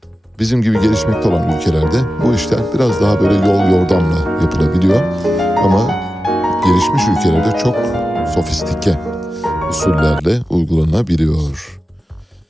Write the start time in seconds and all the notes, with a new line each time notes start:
0.75 D#2 A#4
0.93 C#5
1.12 A#3 D#4 F#4 D#5
1.30 F5
1.49 A#3 D#4 F#4 F#5
1.83 D#2 A#4
2.20 A#3 D4 G#4
2.57 A#3 D4 G#4
2.89 D#2 A#4
3.06 C#5
3.24 A#3 D#4 F#4 D#5
3.42 F5
3.59 A#3 D#4 F#4 F#5
3.91 F#2 A#4
4.25 A#3 D#4 F#4
4.58 A#3 D#4 F#4
4.89 F2 D5
5.24 G#3 D4 G#4
5.39 F5
5.57 G#3 D4 G#4 A#5
5.71 G#5
5.89 F#2 F#5
6.25 A#3 D#4 F#4 G#5
6.44 A#5
6.63 A#3 D#4 F#4 B5
6.82 A#5
6.98 G#2 G#5
7.16 F#5
7.35 G#3 D#4 B4 F5
7.54 D#5
7.74 A#2 G#3 B3 A#4 D5
7.94 F5
8.15 D#2 F5
8.59 F#3 A#3 A#4 D#5
9.05 F#3 A#3 A#4
9.44 D#2 A#4 A#5
9.61 C#5 C#6
9.79 A#3 A#4 D#5 D#6
9.98 F5 F6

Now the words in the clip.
bizim gibi gelişmekte olan ülkelerde bu işler biraz daha böyle yol yordamla yapılabiliyor. Ama gelişmiş ülkelerde çok sofistike usullerle uygulanabiliyor.